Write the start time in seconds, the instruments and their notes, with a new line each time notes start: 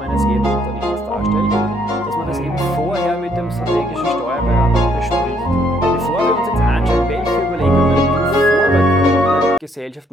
0.07 double bass section C#2, cello section C#2, french horn section A#3, flute section A#5
0.43 bassoon F3, french horn section G#3, viola section F4, clarinet F4, violin section G#4 F5, cor anglais G#4, flute section G#5
0.81 bassoon F3, french horn section G#3, viola section F4, clarinet F4, violin section G#4 F5, cor anglais G#4, flute section G#5
1.08 french horn section A#3, flute section A#5
1.16 double bass section G#1, cello section G#2, french horn section C4, flute section C6
1.51 bassoon F#3, french horn section G#3, clarinet F4, viola section F#4, violin section A#4 F5, cor anglais A#4, flute section G#5
1.71 french horn section A#3, flute section A#5
1.88 bassoon F#3, french horn section C4, clarinet F4, viola section F#4, violin section A#4 F5, cor anglais A#4, flute section C6
2.07 french horn section A#3, flute section A#5
2.24 double bass section C#2, cello section C#3, french horn section G#3, flute section G#5
2.50 french horn section F#3, flute section F#5
2.58 bassoon F3, french horn section F3, viola section F4, clarinet F4, violin section C#5 F5, cor anglais C#5, flute section F5
2.88 french horn section F#3, flute section F#5
2.95 french horn section F3, bassoon F3, viola section F4, clarinet F4, violin section C#5 F5, cor anglais C#5, flute section F5
3.31 double bass section A#1, cello section A#2, french horn section F3, flute section F5
3.57 french horn section F#3, flute section F#5
3.66 bassoon F3, french horn section G#3, clarinet F4, viola section F4, violin section C#5 F5, cor anglais C#5, flute section G#5
3.95 french horn section D#4, flute section D#6
4.03 bassoon F3, french horn section C#4, clarinet F4, viola section F4, violin section C#5 F5, cor anglais C#5, flute section C#6
4.21 french horn section C4, flute section C6
4.38 double bass section A#1, cello section A#2, french horn section A#3, flute section A#5
4.74 bassoon F3, french horn section G#3, viola section F4, clarinet F4, violin section C#5 F5, cor anglais C#5, flute section G#5
5.11 bassoon F3, french horn section G#3, viola section F4, clarinet F4, violin section C#5 F5, cor anglais C#5, flute section G#5
5.38 french horn section A#3, flute section A#5
5.45 double bass section F1, cello section F2, french horn section C4, flute section C6
5.80 french horn section A3, bassoon A3, viola section F4, clarinet F4, violin section A4 D#5, cor anglais D#5, flute section A5
6.00 french horn section A#3, flute section A#5
6.17 bassoon A3, french horn section C4, viola section F4, clarinet F4, violin section A4 D#5, cor anglais D#5, flute section C6
6.35 french horn section A#3, flute section A#5
6.53 double bass section A#1, cello section A#2, french horn section G#3, flute section G#5
6.79 french horn section F#3, flute section F#5
6.88 french horn section F3, bassoon A#3, clarinet F4, viola section F4, violin section A#4 C#5, cor anglais C#5, flute section F5
7.16 french horn section F#3, flute section F#5
7.25 french horn section F3, bassoon A#3, viola section F4, clarinet F4, violin section A#4 C#5, cor anglais C#5, flute section F5
7.60 double bass section F1, cello section F2, bassoon G#3, french horn section C#4, clarinet G#4, cor anglais C#5, flute section C#6
7.96 viola section C#4, violin section G#4 C#5
8.14 french horn section F4, flute section F6
8.32 bassoon G#3, viola section C#4, french horn section G#4, violin section G#4 C#5, clarinet G#4, cor anglais C#5, flute section G#6
8.67 double bass section F#1, cello section F#2, bassoon A#3, french horn section C#4, clarinet F#4, cor anglais C#5, flute section C#6
9.04 viola section C#4, violin section A#4 C#5
9.23 french horn section D#4, flute section D#6
9.40 bassoon A#3, french horn section C#4, viola section C#4, clarinet F#4, violin section A#4 C#5, cor anglais C#5, flute section C#6